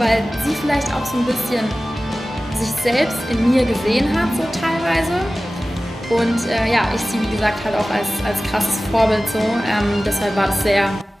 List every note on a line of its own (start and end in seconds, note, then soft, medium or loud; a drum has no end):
0.02 snare medium
0.06 0.32 D2 medium
0.06 0.30 D3 medium
0.06 0.30 A3 medium
0.06 kick loud
0.06 open hi-hat medium
0.32 0.79 D2 medium
0.32 0.45 D3 medium
0.32 0.46 A3 medium
0.32 0.47 G5 medium
0.32 kick medium
0.32 open hi-hat medium
0.46 0.70 D3 medium
0.46 0.71 B3 medium
0.46 0.72 D5 medium
0.46 snare loud
0.46 open hi-hat medium
0.73 0.87 D3 medium
0.73 0.87 B3 medium
0.73 0.87 D5 medium
0.73 kick medium
0.73 open hi-hat medium
0.82 1.01 D2 medium
0.88 1.12 D3 medium
0.88 1.12 A3 medium
0.88 1.29 C5 medium
0.88 kick loud
0.88 open hi-hat medium
1.13 1.27 D3 medium
1.13 1.27 A3 medium
1.13 open hi-hat medium
1.29 1.54 D2 medium
1.29 1.53 D3 medium
1.29 1.53 B3 medium
1.29 1.94 D5 medium
1.29 snare loud
1.29 open hi-hat medium
1.54 1.68 D3 medium
1.54 1.70 D3 medium
1.54 1.68 B3 medium
1.54 open hi-hat medium
1.69 1.95 D2 medium
1.69 1.92 D3 medium
1.69 1.93 A3 medium
1.69 kick loud
1.69 open hi-hat medium
1.94 2.08 D3 medium
1.94 2.09 A3 medium
1.94 2.36 A4 medium
1.94 kick medium
1.94 open hi-hat medium
1.98 2.42 D2 medium
2.10 2.34 D3 medium
2.10 2.34 B3 loud
2.10 snare loud
2.10 open hi-hat medium
2.35 2.49 D3 medium
2.35 2.50 B3 medium
2.35 kick medium
2.35 open hi-hat medium
2.46 2.64 D2 medium
2.50 2.75 D3 medium
2.50 2.75 A3 medium
2.50 kick loud
2.50 open hi-hat medium
2.77 2.91 D3 medium
2.77 2.91 A3 medium
2.77 2.92 C6 medium
2.77 open hi-hat medium
2.90 3.17 D2 medium
2.90 3.16 D3 medium
2.90 3.16 B3 medium
2.90 3.05 G5 medium
2.90 snare loud
2.90 open hi-hat medium
3.05 3.19 F5 medium
3.17 3.32 E2 medium
3.17 3.31 D3 medium
3.17 3.31 B3 medium
3.17 3.33 G5 medium
3.17 open hi-hat soft
3.32 3.56 F2 medium
3.32 3.58 F2 medium
3.32 3.56 C3 medium
3.32 3.44 D5 medium
3.32 kick loud
3.32 open hi-hat medium
3.44 3.58 C5 medium
3.58 3.72 F2 medium
3.58 4.04 F2 medium
3.58 3.72 C3 medium
3.58 3.72 D5 medium
3.58 kick medium
3.58 open hi-hat medium
3.71 3.97 F2 medium
3.71 3.97 D3 medium
3.71 3.86 A4 medium
3.71 open hi-hat medium
3.75 snare loud
3.86 3.98 G#4 medium
3.98 4.12 F2 medium
3.98 4.13 D3 medium
3.98 4.12 G4 medium
3.98 kick medium
3.98 open hi-hat medium
4.07 4.26 F2 medium
4.12 4.37 F2 medium
4.12 4.37 C3 medium
4.12 4.26 A4 medium
4.12 kick loud
4.12 open hi-hat medium
4.26 4.40 F4 medium
4.40 4.53 F2 medium
4.40 4.53 C3 medium
4.40 4.53 D4 medium
4.40 open hi-hat medium
4.53 4.78 F2 medium
4.53 4.79 F2 medium
4.53 4.79 D3 medium
4.53 4.65 F4 medium
4.53 snare loud
4.53 open hi-hat medium
4.67 5.46 F4 medium
4.80 4.94 F2 medium
4.80 4.94 D3 medium
4.80 4.94 F3 medium
4.80 open hi-hat soft
4.95 5.19 F2 medium
4.95 5.19 C3 medium
4.95 kick medium
4.95 open hi-hat medium
5.21 5.66 F2 medium
5.21 5.34 F2 medium
5.21 5.35 C3 medium
5.21 kick medium
5.21 open hi-hat medium
5.35 5.59 F2 medium
5.35 5.59 D3 medium
5.35 snare loud
5.35 open hi-hat medium
5.61 5.74 F2 medium
5.61 5.75 D3 medium
5.61 kick medium
5.61 open hi-hat medium
5.69 5.88 F2 medium
5.75 5.99 F2 medium
5.75 6.00 C3 medium
5.75 kick loud
5.75 open hi-hat medium
6.02 6.15 F2 medium
6.02 6.15 C3 medium
6.02 6.17 C6 medium
6.02 open hi-hat medium
6.16 6.40 F2 medium
6.16 6.40 D3 medium
6.16 6.31 G5 medium
6.16 snare loud
6.16 open hi-hat medium
6.31 6.43 F5 medium
6.42 6.55 F2 medium
6.42 6.56 G2 medium
6.42 6.55 D3 medium
6.42 6.57 G5 medium
6.42 open hi-hat medium
6.56 6.80 G2 medium
6.56 6.82 G2 medium
6.56 6.80 D3 medium
6.56 6.72 D5 medium
6.56 kick loud
6.56 open hi-hat medium
6.72 6.84 C5 medium
6.81 6.95 G2 medium
6.81 7.28 G2 medium
6.81 6.96 D3 medium
6.81 6.97 D5 medium
6.81 kick medium
6.81 open hi-hat medium
6.96 7.20 G2 medium
6.96 7.21 E3 medium
6.96 7.11 G4 medium
6.96 snare loud
6.96 open hi-hat medium
7.12 7.24 G4 medium
7.22 7.35 G2 medium
7.22 7.36 E3 medium
7.22 7.37 G4 medium
7.22 kick medium
7.22 open hi-hat medium
7.30 7.49 G2 medium
7.36 7.61 G2 medium
7.36 7.61 D3 medium
7.36 7.51 G4 medium
7.36 kick loud
7.36 open hi-hat medium
7.51 7.64 F4 medium
7.62 7.76 G2 medium
7.62 7.76 D3 medium
7.62 7.78 D4 medium
7.62 open hi-hat soft
7.77 8.01 G2 medium
7.77 8.03 G2 medium
7.77 8.01 E3 medium
7.77 7.92 F4 medium
7.77 snare loud
7.77 open hi-hat medium
7.92 8.70 G4 medium
8.03 8.16 G2 medium
8.03 8.17 E3 medium
8.03 8.18 G3 medium
8.03 open hi-hat soft
8.17 8.41 G2 medium
8.17 8.43 G2 medium
8.17 8.41 D3 loud
8.17 kick loud
8.17 open hi-hat medium
8.43 8.56 G2 medium
8.43 8.89 G2 medium
8.43 8.57 D3 medium
8.43 kick medium
8.43 open hi-hat medium
8.57 8.81 G2 medium
8.57 8.82 E3 medium
8.57 snare loud
8.57 open hi-hat medium
8.83 8.95 G2 medium
8.83 8.96 E3 medium
8.83 kick medium
8.83 open hi-hat medium
8.92 9.11 G2 medium
8.97 9.21 G2 medium
8.97 9.21 D3 loud
8.97 9.25 C6 loud
8.97 kick loud
8.97 open hi-hat medium
9.24 9.37 G2 medium
9.24 9.38 D3 medium
9.24 9.40 G5 medium
9.24 open hi-hat medium
9.39 9.62 G2 medium
9.39 9.64 G2 medium
9.39 9.63 E3 loud
9.39 9.53 C6 medium
9.39 snare loud
9.39 open hi-hat medium
9.54 9.66 G5 medium
9.64 9.77 G2 medium
9.64 9.78 E3 medium
9.64 9.79 G3 medium
9.64 9.81 F5 medium
9.64 open hi-hat medium
9.79 10.03 G2 medium
9.79 10.04 G2 medium
9.79 10.03 D3 medium
9.79 9.92 D5 medium
9.79 kick loud
9.79 open hi-hat medium
9.93 10.06 F5 medium
10.05 10.17 G2 medium
10.05 10.50 G2 medium
10.05 10.19 D3 medium
10.05 10.84 G5 medium
10.05 kick medium
10.05 open hi-hat medium
10.19 10.43 G2 medium
10.19 10.43 E3 medium
10.19 snare loud
10.19 open hi-hat medium
10.45 10.58 G2 medium
10.45 10.59 E3 medium
10.45 kick medium
10.45 open hi-hat medium
10.54 10.72 G2 medium
10.59 10.83 G2 medium
10.59 10.83 D3 medium
10.59 kick loud
10.59 open hi-hat medium
10.84 10.98 G2 medium
10.84 10.99 D3 medium
10.84 open hi-hat medium